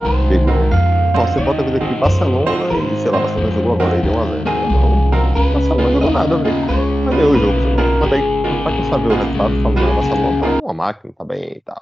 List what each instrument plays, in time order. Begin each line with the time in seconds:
0.05 upright bass C2, overdriven electric guitar G#2 D#3, clean electric guitar C5
0.47 overdriven electric guitar G#2 D#3, upright piano C4 D#4 F#4 A#4
0.53 clean electric guitar A#4
0.71 upright bass F2, overdriven electric guitar G#2 F3, clean electric guitar F5
1.14 overdriven electric guitar G#2 F3, upright piano C4 D#4 F#4 C5
1.38 upright bass D#2, overdriven electric guitar G#2 D#3, clean electric guitar D#5
1.80 overdriven electric guitar G#2 D#3, upright piano C4 D#4 F#4 G#4, muted upright bass stroke
2.04 upright bass F#2, overdriven electric guitar G#2 F3, clean electric guitar C5
2.46 overdriven electric guitar G#2 F3, upright piano C4 D#4 F#4 C5, muted upright bass stroke
2.70 overdriven electric guitar G#2 D#3, upright bass G#2, clean electric guitar C5
3.13 overdriven electric guitar G#2 D#3, upright piano C4 D#4 F#4 C5
3.37 upright bass F2, overdriven electric guitar G#2 F3
3.80 overdriven electric guitar G#2 F3, upright piano C4 D#4 F#4 A#4
4.03 upright bass D#2, overdriven electric guitar G#2 D#3
4.45 overdriven electric guitar G#2 D#3, upright piano C4 D#4 F#4 A#4, clean electric guitar G#4
4.69 upright bass C2, overdriven electric guitar G#2 F3
5.12 overdriven electric guitar G#2 F3, upright piano C4 D#4 F#4 A#4, clean electric guitar A#4
5.35 upright bass C#2, overdriven electric guitar C#3 G#3, clean electric guitar B4
5.78 overdriven electric guitar C#3 G#3, upright piano B3 D#4 F4 G#4
6.01 upright bass D#2, overdriven electric guitar C#3 A#3, clean electric guitar D#5
6.44 overdriven electric guitar C#3 A#3, upright piano B3 D#4 F4 G#4
6.69 upright bass C#2, overdriven electric guitar C#3 G#3, clean electric guitar C#5
7.11 overdriven electric guitar C#3 G#3, upright piano B3 D#4 F4 B4
7.35 upright bass B1, overdriven electric guitar C#3 A#3, clean electric guitar B4
7.78 overdriven electric guitar C#3 A#3, upright piano B3 D#4 F4 G#4, clean electric guitar A#4
8.01 upright bass G#1, overdriven electric guitar C#3 G#3, clean electric guitar G#4
8.44 overdriven electric guitar C#3 G#3, upright piano B3 D#4 F4 A#4
8.68 upright bass A#1, overdriven electric guitar C#3 A#3
9.10 overdriven electric guitar C#3 A#3, upright piano B3 D#4 F4 G#4
9.15 clean electric guitar F#4
9.34 upright bass B1, overdriven electric guitar C#3 G#3
9.76 overdriven electric guitar C#3 G#3, upright piano B3 D#4 F4 B4, clean electric guitar G#4
10.00 upright bass C#2, overdriven electric guitar C#3 A#3
10.43 overdriven electric guitar C#3 A#3, upright piano B3 D#4 F4 G#4, clean electric guitar A#4